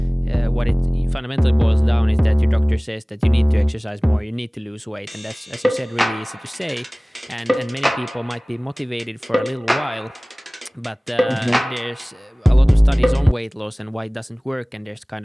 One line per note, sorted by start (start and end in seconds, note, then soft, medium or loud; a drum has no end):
0.00 0.31 F1 loud
0.34 0.68 F1 loud
0.69 1.13 F1 loud
1.38 1.60 D2 loud
1.61 2.17 D2 loud
2.19 2.74 D2 loud
3.23 3.67 D2 loud
4.04 4.15 D2 loud
5.07 closed hi-hat medium
5.07 crash medium
5.30 closed hi-hat medium
5.54 closed hi-hat medium
5.65 cross-stick medium
5.77 closed hi-hat medium
6.00 clap loud
6.00 closed hi-hat medium
6.46 closed hi-hat soft
6.54 closed hi-hat soft
6.61 closed hi-hat medium
6.69 closed hi-hat medium
6.77 closed hi-hat medium
6.84 closed hi-hat medium
6.92 closed hi-hat medium
7.15 closed hi-hat medium
7.15 open hi-hat medium
7.23 closed hi-hat medium
7.30 closed hi-hat medium
7.38 closed hi-hat medium
7.46 cross-stick medium
7.46 closed hi-hat soft
7.54 closed hi-hat soft
7.61 closed hi-hat soft
7.69 closed hi-hat medium
7.77 closed hi-hat medium
7.84 clap loud
7.84 closed hi-hat medium
8.07 closed hi-hat medium
8.30 closed hi-hat medium
8.77 closed hi-hat medium
9.00 closed hi-hat medium
9.23 closed hi-hat medium
9.34 cross-stick medium
9.46 closed hi-hat medium
9.69 clap loud
9.69 closed hi-hat medium
10.15 closed hi-hat soft
10.23 closed hi-hat soft
10.30 closed hi-hat medium
10.38 closed hi-hat medium
10.46 closed hi-hat medium
10.54 closed hi-hat medium
10.61 closed hi-hat medium
10.84 closed hi-hat medium
11.07 closed hi-hat medium
11.19 cross-stick medium
11.30 closed hi-hat soft
11.36 closed hi-hat medium
11.42 closed hi-hat medium
11.48 closed hi-hat medium
11.54 clap loud
11.54 closed hi-hat medium
11.77 closed hi-hat medium
12.00 closed hi-hat medium
12.46 12.68 A1 loud
12.46 kick loud
12.46 closed hi-hat medium
12.69 13.24 A1 loud
12.69 kick medium
12.69 closed hi-hat medium
12.92 closed hi-hat medium
13.03 cross-stick medium
13.15 closed hi-hat medium
13.27 13.32 A1 loud
13.27 kick loud